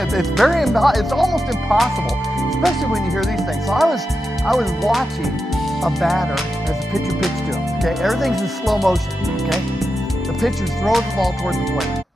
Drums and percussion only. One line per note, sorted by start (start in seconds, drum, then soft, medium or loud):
0.10 kick medium
0.10 shaker medium
0.25 closed hi-hat soft
0.25 shaker soft
0.38 clap medium
0.38 closed hi-hat medium
0.38 shaker soft
0.53 closed hi-hat soft
0.66 low conga medium
0.66 shaker medium
0.81 shaker soft
0.95 kick loud
0.95 closed hi-hat medium
0.95 shaker soft
1.10 closed hi-hat soft
1.10 shaker soft
1.23 shaker medium
1.38 closed hi-hat soft
1.38 shaker soft
1.52 closed hi-hat medium
1.52 shaker soft
1.81 clap medium
1.81 shaker medium
1.96 closed hi-hat soft
1.96 shaker soft
2.09 kick loud
2.09 closed hi-hat medium
2.09 shaker soft
2.24 closed hi-hat soft
2.24 shaker soft
2.38 shaker medium
2.53 closed hi-hat soft
2.53 shaker soft
2.66 clap medium
2.66 closed hi-hat medium
2.66 shaker soft
2.82 closed hi-hat soft
2.95 shaker medium
3.10 shaker soft
3.23 kick loud
3.23 closed hi-hat medium
3.23 shaker soft
3.38 closed hi-hat soft
3.38 low conga medium
3.38 shaker soft
3.53 shaker medium
3.67 closed hi-hat soft
3.67 shaker soft
3.81 closed hi-hat medium
3.81 shaker soft
4.10 kick loud
4.10 shaker medium
4.24 closed hi-hat soft
4.24 shaker soft
4.38 kick loud
4.38 closed hi-hat medium
4.38 shaker soft
4.53 closed hi-hat soft
4.53 shaker soft
4.67 kick medium
4.67 shaker medium
4.82 closed hi-hat soft
4.82 shaker soft
4.95 clap medium
4.95 closed hi-hat medium
4.95 shaker soft
5.10 closed hi-hat soft
5.10 shaker soft
5.24 low conga medium
5.24 shaker medium
5.39 closed hi-hat soft
5.39 shaker soft
5.53 kick loud
5.53 closed hi-hat medium
5.53 crash medium
5.53 shaker soft
5.68 closed hi-hat soft
5.68 shaker soft
5.81 shaker medium
5.96 closed hi-hat soft
5.96 shaker soft
6.10 closed hi-hat medium
6.10 shaker soft
6.38 clap medium
6.38 shaker medium
6.53 closed hi-hat soft
6.53 shaker soft
6.67 kick loud
6.67 closed hi-hat medium
6.67 shaker soft
6.82 closed hi-hat soft
6.82 shaker soft
6.95 shaker medium
7.10 closed hi-hat soft
7.10 shaker soft
7.24 clap medium
7.24 closed hi-hat medium
7.24 shaker soft
7.38 closed hi-hat soft
7.52 shaker medium
7.67 shaker soft
7.81 kick loud
7.81 closed hi-hat medium
7.81 shaker soft
7.96 closed hi-hat soft
7.96 shaker soft
8.10 shaker medium
8.25 closed hi-hat soft
8.25 shaker soft
8.38 closed hi-hat medium
8.38 shaker soft
8.67 kick loud
8.67 shaker medium
8.82 closed hi-hat soft
8.82 shaker soft
8.95 kick loud
8.95 closed hi-hat medium
8.95 shaker soft
9.11 closed hi-hat soft
9.11 shaker soft
9.24 kick medium
9.24 shaker medium
9.39 closed hi-hat soft
9.39 shaker soft
9.53 clap medium
9.53 closed hi-hat medium
9.53 shaker soft
9.68 closed hi-hat soft
9.82 low conga medium
9.82 shaker medium
9.96 shaker soft
10.10 kick loud
10.10 closed hi-hat medium
10.10 shaker soft
10.25 closed hi-hat soft
10.25 shaker soft
10.38 shaker medium
10.53 closed hi-hat soft
10.53 shaker soft
10.67 closed hi-hat medium
10.67 shaker soft
10.96 clap medium
10.96 shaker medium
11.10 closed hi-hat soft
11.10 shaker soft
11.24 kick loud
11.24 closed hi-hat medium
11.24 shaker soft
11.39 closed hi-hat soft
11.39 shaker soft
11.53 shaker medium
11.67 closed hi-hat soft
11.67 shaker soft
11.81 clap medium
11.81 closed hi-hat medium
11.81 shaker soft
11.96 closed hi-hat soft